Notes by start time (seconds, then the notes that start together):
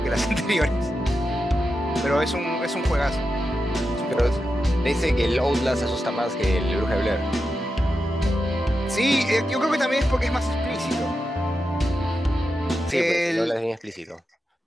Already playing: A1 G2 D3 F3 B3 D4 F4 G4 A4 D5 A5 B5
0.16 B3 E5, snare, closed hi-hat, tambourine
0.39 D4
0.61 B1 B3, kick
0.84 D4
1.05 F3 B3 D4 F5, kick, closed hi-hat
1.10 A4
1.29 D4
1.51 D2 B3 F5, kick
1.73 A4
1.95 B3, snare, closed hi-hat, tambourine
2.18 D4
2.40 B3 D4 A4
2.44 F3 E5
2.63 D4
2.84 G1 G2 D3 F3, kick, closed hi-hat
2.88 B3 D4 A4
3.08 D4
3.30 B3
3.52 A1 A4
3.75 B3 D5, snare, closed hi-hat, tambourine
3.97 D4
4.20 B1 B3, kick
4.42 D4
4.63 F3 B3 D4 B4, kick, closed hi-hat
4.68 A4
4.87 D4
5.09 D2 B3, kick
5.31 A4
5.54 B3 F4 D5, snare, closed hi-hat, tambourine
5.76 D4
5.98 B3 D4 A4
6.03 F3
6.21 D4
6.42 C2 C3 G3 B3 E5 B5 C6, kick, closed hi-hat
6.46 E4 G4 E5
6.66 E4
6.88 B3
7.10 D2 G4
7.33 B3 D5 E5, snare, closed hi-hat, tambourine
7.55 E4
7.78 E2, kick
8.00 E4
8.21 G3 E4 E5, kick, closed hi-hat
8.26 G4 C5
8.44 E4
8.67 G2, kick
8.89 G4
9.11 B3, snare, closed hi-hat, tambourine
9.16 D5
9.34 E4
9.56 B3 E4 G4
9.60 B3
9.79 E4
10.00 D2 D3 C4 D4 D5 A5, kick, closed hi-hat
10.05 D4 A4 E5
10.24 D4
10.46 C4
10.69 E2 A4
10.91 C4 A5, snare, closed hi-hat, tambourine
10.95 F5
11.13 D4
11.36 F2 C4
11.58 D4
11.80 F2 C4 E4 E5 A5, kick, closed hi-hat
11.84 A4
12.03 E4
12.25 E2 C4, kick
12.48 A4
12.70 C4 G5, snare, closed hi-hat, tambourine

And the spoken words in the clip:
Que las anteriores. Pero es un, es un juegazo. Parece que el Outlast asusta más que el Bruja de Blair. Sí, eh, yo creo que también es porque es más explícito. Sí, el, Outlast es bien explícito.